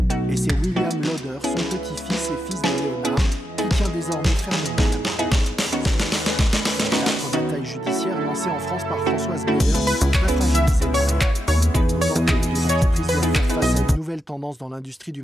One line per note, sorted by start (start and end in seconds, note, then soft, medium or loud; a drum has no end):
0.00 0.82 B1 loud
0.10 0.45 A3 medium
0.10 0.45 B3 medium
0.10 0.46 D#4 medium
0.10 0.46 F#4 medium
0.10 closed hi-hat medium
0.37 closed hi-hat medium
0.49 finger snap loud
0.49 kick loud
0.64 closed hi-hat medium
0.76 1.03 A3 medium
0.76 1.03 B3 medium
0.76 1.03 D#4 medium
0.76 1.03 F#4 loud
0.91 closed hi-hat medium
1.03 3.15 C#2 medium
1.03 3.15 C#3 medium
1.03 3.15 E4 medium
1.03 3.15 B4 medium
1.03 snare medium
1.18 closed hi-hat soft
1.44 2.01 B3 medium
1.44 2.01 C#4 medium
1.44 2.01 E4 medium
1.44 2.02 G#4 medium
1.44 closed hi-hat medium
1.57 snare medium
1.71 closed hi-hat medium
1.97 closed hi-hat medium
2.10 snare medium
2.24 closed hi-hat medium
2.51 closed hi-hat medium
2.64 2.86 B3 medium
2.64 2.86 C#4 medium
2.64 2.86 E4 medium
2.64 2.86 G#4 loud
2.64 snare medium
2.78 closed hi-hat medium
3.05 3.17 B3 medium
3.05 3.17 C#4 medium
3.05 3.17 E4 medium
3.05 3.18 G#4 loud
3.05 closed hi-hat medium
3.17 5.30 E2 medium
3.17 5.30 E3 medium
3.17 5.30 G#4 medium
3.17 5.30 D#5 medium
3.17 kick loud
3.17 snare medium
3.32 closed hi-hat soft
3.58 4.16 B3 medium
3.58 4.16 D#4 medium
3.58 4.16 E4 medium
3.58 4.16 G#4 medium
3.58 closed hi-hat medium
3.71 kick loud
3.71 snare medium
3.85 closed hi-hat medium
4.12 closed hi-hat medium
4.24 kick loud
4.24 snare medium
4.39 closed hi-hat medium
4.51 snare medium
4.66 closed hi-hat medium
4.78 5.00 B3 loud
4.78 5.00 D#4 medium
4.78 5.00 E4 medium
4.78 5.00 G#4 loud
4.78 kick loud
4.78 snare medium
4.92 closed hi-hat medium
5.05 snare medium
5.19 5.31 B3 medium
5.19 5.32 D#4 medium
5.19 5.32 E4 medium
5.19 5.32 G#4 loud
5.19 closed hi-hat medium
5.32 7.44 D#2 medium
5.32 7.44 D#3 medium
5.32 7.44 C#4 medium
5.32 7.44 B4 medium
5.32 kick loud
5.32 snare loud
5.46 closed hi-hat soft
5.58 snare loud
5.58 open hi-hat medium
5.72 6.30 D#3 medium
5.72 6.30 B3 medium
5.72 6.30 C#4 medium
5.72 6.30 D#4 medium
5.72 6.30 F#4 medium
5.72 closed hi-hat medium
5.85 kick loud
5.85 snare medium
6.00 snare loud
6.00 closed hi-hat medium
6.12 snare loud
6.12 open hi-hat medium
6.26 snare loud
6.26 closed hi-hat medium
6.39 kick loud
6.39 snare loud
6.53 snare loud
6.53 closed hi-hat medium
6.65 snare loud
6.65 open hi-hat medium
6.80 snare loud
6.80 closed hi-hat medium
6.92 7.14 D#3 loud
6.92 7.14 B3 medium
6.92 7.14 C#4 medium
6.92 7.14 D#4 medium
6.92 7.14 F#4 loud
6.92 snare loud
7.06 snare loud
7.06 closed hi-hat medium
7.19 open hi-hat medium
7.33 7.46 D#3 medium
7.33 7.46 B3 medium
7.33 7.46 C#4 medium
7.33 7.46 D#4 medium
7.33 7.46 F#4 loud
7.33 closed hi-hat medium
7.46 9.58 F#2 medium
7.46 9.58 C#3 medium
7.46 9.58 E4 medium
7.46 9.58 A4 medium
7.86 8.44 A3 medium
7.86 8.44 C#4 medium
7.86 8.44 E4 medium
7.86 8.44 F#4 medium
9.06 9.28 A3 loud
9.06 9.29 C#4 medium
9.06 9.29 E4 medium
9.06 9.29 F#4 loud
9.47 9.60 A3 medium
9.47 9.60 C#4 medium
9.47 9.60 E4 medium
9.47 9.60 F#4 loud
9.60 9.93 C#2 loud
9.60 11.72 C#3 medium
9.60 11.72 G#3 medium
9.60 11.72 B3 medium
9.60 11.72 E4 medium
9.60 kick loud
9.60 crash loud
9.60 shaker medium
9.74 10.03 B3 medium
9.74 10.03 C#4 medium
9.74 10.03 E4 medium
9.74 10.03 G#4 medium
9.74 10.03 B4 medium
9.74 closed hi-hat medium
9.74 shaker medium
9.87 9.96 B4 medium
9.87 open hi-hat medium
9.87 shaker medium
10.01 11.19 C#2 loud
10.01 closed hi-hat medium
10.01 shaker medium
10.14 10.24 C#5 medium
10.14 kick loud
10.14 clap loud
10.14 shaker medium
10.28 10.57 B3 medium
10.28 10.57 C#4 medium
10.28 10.57 E4 medium
10.28 10.57 G#4 medium
10.28 10.57 B4 loud
10.28 closed hi-hat medium
10.28 shaker medium
10.41 open hi-hat medium
10.41 shaker medium
10.55 10.72 E5 medium
10.55 closed hi-hat medium
10.55 shaker medium
10.68 kick loud
10.68 shaker medium
10.81 11.32 B3 medium
10.81 11.32 C#4 medium
10.81 11.32 E4 medium
10.81 11.32 G#4 medium
10.81 11.32 B4 medium
10.81 closed hi-hat medium
10.81 shaker medium
10.94 11.03 C#5 medium
10.94 open hi-hat medium
10.94 shaker medium
11.09 closed hi-hat medium
11.09 shaker medium
11.21 11.30 C#5 medium
11.21 kick loud
11.21 clap loud
11.21 shaker medium
11.35 closed hi-hat medium
11.35 shaker medium
11.48 11.69 D#2 loud
11.48 11.57 C#5 medium
11.48 open hi-hat medium
11.48 shaker medium
11.62 closed hi-hat medium
11.62 shaker medium
11.74 12.08 E2 loud
11.74 13.87 E3 medium
11.74 12.03 B3 loud
11.74 13.99 B3 medium
11.74 12.03 D#4 medium
11.74 12.03 E4 medium
11.74 12.04 G#4 loud
11.74 13.87 G#4 medium
11.74 12.04 B4 loud
11.74 13.87 D#5 medium
11.74 kick loud
11.74 shaker medium
11.89 closed hi-hat soft
11.89 shaker medium
12.01 12.11 C#5 medium
12.01 open hi-hat medium
12.01 shaker medium
12.16 13.33 E2 loud
12.16 closed hi-hat medium
12.16 shaker medium
12.28 12.79 B3 medium
12.28 12.79 D#4 medium
12.28 12.79 E4 medium
12.28 12.79 G#4 medium
12.28 12.79 B4 medium
12.28 12.37 D#5 medium
12.28 kick loud
12.28 clap loud
12.28 shaker medium
12.43 closed hi-hat medium
12.43 shaker medium
12.55 open hi-hat medium
12.55 shaker medium
12.69 12.87 C#5 medium
12.69 closed hi-hat medium
12.69 shaker medium
12.82 kick loud
12.82 shaker medium
12.96 closed hi-hat medium
12.96 shaker medium
13.09 13.18 B4 medium
13.09 open hi-hat medium
13.09 shaker soft
13.23 13.36 B3 medium
13.23 13.36 D#4 medium
13.23 13.36 E4 medium
13.23 13.36 G#4 medium
13.23 13.36 B4 medium
13.23 closed hi-hat medium
13.23 shaker medium
13.35 kick loud
13.35 clap loud
13.35 shaker medium
13.49 13.78 B3 medium
13.49 13.78 D#4 medium
13.49 13.78 E4 medium
13.49 13.78 G#4 medium
13.49 13.78 B4 medium
13.49 closed hi-hat medium
13.49 shaker medium
13.62 13.83 B1 loud
13.62 13.71 D#5 medium
13.62 open hi-hat medium
13.62 shaker soft
13.76 closed hi-hat medium
13.76 shaker medium
13.89 13.99 D#2 loud
13.89 13.99 D#3 medium
13.89 13.99 C#4 medium
13.89 13.99 F#4 medium
13.89 kick loud
13.89 shaker medium